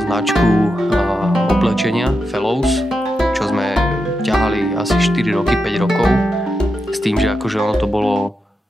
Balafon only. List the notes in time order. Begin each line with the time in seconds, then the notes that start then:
Already playing: E4
0.07 D4
0.22 D4
0.36 F3 A4
0.50 G4
0.78 F4 D5
0.92 F4
1.21 F3
1.36 D5
1.49 G3
1.64 D5
1.78 E5
1.93 D4
2.06 G4
2.21 A4
2.35 G4
2.50 G4
2.63 C4 E5
2.77 D5
3.05 C5 A5
3.19 C5
3.48 C4
3.62 A5
3.76 D3
3.91 A4
4.05 B4
4.19 A3
4.33 D4
4.48 E4
4.62 D4
4.77 D4
4.90 F3 A4
5.04 G4
5.32 F4 D5
5.46 F4
5.74 F3
5.89 D5
6.03 G3
6.18 D5
6.32 E5
6.46 D4
6.60 G4
6.74 A4
6.88 G4
7.02 G4
7.16 C4 E5
7.59 C5 A5
7.73 C5
8.01 C4
8.16 A5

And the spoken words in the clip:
značku uh, oblečenia Fellows, čo sme ťahali asi 4 roky, 5 rokov s tým, že akože ono to bolo